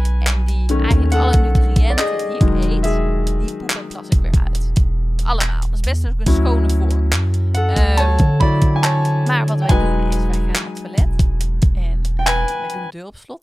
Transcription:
0.00 0.87 B1 loud
0.00 1.09 B4 medium
0.00 1.17 G#5 loud
0.05 closed hi-hat medium
0.26 clap loud
0.26 closed hi-hat medium
0.48 closed hi-hat soft
0.69 1.94 D#3 medium
0.69 1.94 A3 medium
0.69 1.95 C#4 medium
0.69 closed hi-hat medium
0.91 1.32 D#2 loud
0.91 kick loud
0.91 closed hi-hat medium
1.12 1.88 A4 medium
1.12 1.93 F#5 loud
1.12 closed hi-hat medium
1.33 1.96 B1 loud
1.33 kick loud
1.33 closed hi-hat medium
1.55 kick medium
1.76 kick loud
1.76 closed hi-hat medium
1.90 1.98 D5 medium
1.98 2.81 G#4 medium
1.98 2.86 D#5 medium
1.98 clap loud
1.98 closed hi-hat medium
2.19 closed hi-hat soft
2.41 3.44 E1 loud
2.41 5.80 D#3 medium
2.41 5.80 F#3 medium
2.41 5.80 G#3 medium
2.41 kick loud
2.41 closed hi-hat soft
2.63 closed hi-hat soft
2.83 4.09 G#4 medium
2.83 4.08 E5 medium
2.83 closed hi-hat medium
3.27 closed hi-hat medium
3.48 closed hi-hat medium
3.70 clap loud
3.70 closed hi-hat medium
3.91 closed hi-hat soft
4.12 4.74 E1 loud
4.12 kick loud
4.12 closed hi-hat medium
4.34 kick loud
4.34 closed hi-hat medium
4.55 closed hi-hat medium
4.76 5.86 E1 loud
4.76 kick loud
4.76 closed hi-hat medium
5.19 closed hi-hat medium
5.41 clap loud
5.41 closed hi-hat medium
5.62 closed hi-hat medium
5.84 6.07 E2 medium
5.84 closed hi-hat medium
6.06 6.26 E1 loud
6.26 7.14 D2 loud
6.26 6.84 F#3 medium
6.26 6.84 C#4 medium
6.26 6.84 E4 medium
6.26 kick loud
6.26 closed hi-hat medium
6.70 closed hi-hat medium
6.91 closed hi-hat soft
7.12 7.74 F#2 loud
7.12 clap loud
7.12 closed hi-hat medium
7.34 closed hi-hat soft
7.54 7.96 A4 medium
7.54 7.99 F#5 medium
7.54 closed hi-hat medium
7.76 8.18 D2 loud
7.76 kick loud
7.76 closed hi-hat medium
7.97 8.39 C#5 medium
7.97 8.42 A5 loud
7.97 closed hi-hat medium
8.19 9.66 D3 loud
8.19 kick loud
8.19 closed hi-hat medium
8.40 8.80 F#3 medium
8.40 8.80 E4 medium
8.40 8.80 C#5 soft
8.40 8.75 D5 medium
8.40 8.77 B5 loud
8.40 kick loud
8.62 kick loud
8.62 closed hi-hat medium
8.76 8.83 G#5 medium
8.83 9.59 C#5 medium
8.83 9.64 A5 loud
8.83 clap loud
8.83 closed hi-hat medium
9.05 closed hi-hat medium
9.26 closed hi-hat soft
9.48 closed hi-hat soft
9.62 9.69 G5 medium
9.69 10.52 E1 loud
9.69 10.94 F#3 medium
9.69 10.94 G#3 medium
9.69 10.95 D#4 medium
9.69 10.95 B4 medium
9.69 10.94 G#5 medium
9.69 kick loud
9.69 closed hi-hat medium
10.12 closed hi-hat medium
10.34 closed hi-hat medium
10.55 clap loud
10.55 closed hi-hat medium
10.77 closed hi-hat soft
10.98 11.60 E1 loud
10.98 kick loud
10.98 closed hi-hat medium
11.19 kick loud
11.19 closed hi-hat medium
11.41 closed hi-hat medium
11.62 12.45 E1 loud
11.62 kick loud
11.62 closed hi-hat medium
12.05 closed hi-hat medium
12.19 12.26 G5 medium
12.26 12.91 B4 medium
12.26 12.91 G#5 loud
12.26 clap loud
12.26 closed hi-hat medium
12.48 closed hi-hat medium
12.70 closed hi-hat medium

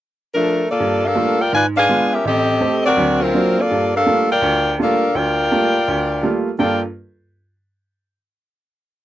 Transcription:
0.34 0.66 F3 medium
0.34 0.66 A3 medium
0.34 0.66 D4 medium
0.34 0.66 A#4 medium
0.70 1.05 A#3 medium
0.70 1.04 F4 medium
0.70 1.05 A4 medium
0.70 1.05 D5 medium
0.80 1.11 G2 medium
1.05 1.40 D4 medium
1.05 1.41 A4 medium
1.05 1.39 A#4 medium
1.05 1.40 F5 medium
1.15 1.40 G3 soft
1.15 1.40 A3 soft
1.15 1.40 A#3 soft
1.15 1.41 F4 soft
1.40 1.53 F4 medium
1.40 1.53 A#4 medium
1.40 1.53 D5 medium
1.40 1.53 G5 medium
1.53 1.84 G#2 medium
1.53 1.64 F4 medium
1.53 1.65 B4 medium
1.53 1.64 D5 medium
1.53 1.65 G#5 medium
1.77 2.10 D4 medium
1.77 2.10 G#4 medium
1.77 2.10 B4 medium
1.77 2.10 F5 loud
1.89 2.13 G#3 soft
1.89 2.14 B3 soft
1.89 2.14 F4 medium
2.13 2.26 C#4 medium
2.13 2.26 G4 medium
2.13 2.26 A#4 medium
2.13 2.26 E5 medium
2.25 2.56 A1 medium
2.25 2.82 C4 medium
2.25 2.82 G4 medium
2.25 2.82 A4 medium
2.25 2.82 D#5 medium
2.60 2.85 A3 soft
2.60 2.86 C4 soft
2.60 2.86 G4 medium
2.86 3.19 C4 medium
2.86 3.19 F#4 medium
2.86 3.19 A#4 medium
2.86 3.19 D5 medium
2.97 3.29 D2 medium
2.97 3.29 F#3 medium
3.21 3.57 F#3 medium
3.21 3.57 C4 medium
3.21 3.58 F4 medium
3.21 3.57 A#4 medium
3.34 3.58 F#3 soft
3.34 3.59 A#3 soft
3.34 3.59 C4 soft
3.34 3.59 D4 medium
3.59 3.94 A#3 medium
3.59 3.94 F4 medium
3.59 3.94 A4 medium
3.59 3.94 D5 medium
3.71 4.02 G2 medium
3.95 4.28 D4 medium
3.95 4.28 A4 medium
3.95 4.28 A#4 medium
3.95 4.28 F5 medium
4.06 4.31 G3 soft
4.06 4.31 A3 soft
4.06 4.31 A#3 soft
4.06 4.31 F4 soft
4.31 4.76 F4 medium
4.31 4.76 A#4 medium
4.31 4.76 D5 medium
4.31 4.76 G5 medium
4.42 4.73 D2 medium
4.79 5.03 G3 medium
4.79 5.03 A3 soft
4.79 5.03 A#3 soft
4.79 5.16 D4 medium
4.79 5.03 F4 medium
4.79 5.16 A4 medium
4.79 5.15 A#4 medium
4.79 5.16 F5 medium
5.15 5.46 D2 medium
5.15 6.47 F4 medium
5.15 6.47 A#4 medium
5.15 6.47 D5 medium
5.15 6.47 G5 medium
5.51 5.75 G3 soft
5.51 5.76 A3 soft
5.51 5.76 A#3 soft
5.51 5.76 F4 medium
5.88 6.19 D2 medium
6.23 6.47 G3 soft
6.23 6.47 A3 soft
6.23 6.48 A#3 soft
6.23 6.48 F4 medium
6.59 6.80 G2 medium
6.59 6.80 G3 soft
6.59 6.80 A#3 medium
6.59 6.80 F4 medium
6.59 6.80 A4 medium
6.59 6.81 A#4 medium
6.59 6.81 D5 medium
6.59 6.81 G5 medium

